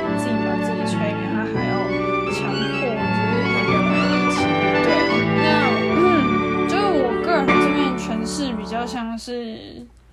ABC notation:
X:1
M:6/8
L:1/16
Q:3/8=81
K:D
V:1 name="Violin"
a8- a2 z2 | b3 c' d'2 e'2 f' g' e'2 | a3 b c'2 d'2 e' f' d'2 | g3 a b2 c'2 a2 c'2 |
d'6 z6 | d'2 z8 z2 |]
V:2 name="Viola"
D6 C4 z2 | D6 C6 | C6 D6 | D6 G6 |
F6 F3 G A2 | F2 z8 z2 |]
V:3 name="Grand piano"
A,, F, A, D F A A,, E, A, C E A | B,,, B,, G, D G D C,, C, G, C G C | A,,, A,, A, C F A B,,, F,, F, B, F B, | G,, D, G, B, E G A,, E, G, A, E G |
D,, A,, F, A, D F A d A F D F, | [D,,D,F,A,DA]2 z8 z2 |]
V:4 name="Cello" clef=bass
F,6 F,3 G, A,2 | G,6 G,6 | F,6 F,6 | E,6 E,6 |
D,8- D,2 z2 | D,2 z8 z2 |]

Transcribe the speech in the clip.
自己把自己催眠，他还要强迫就是那个女朋友一起。对，那嗯， 就是我个人这边诠释比较像是，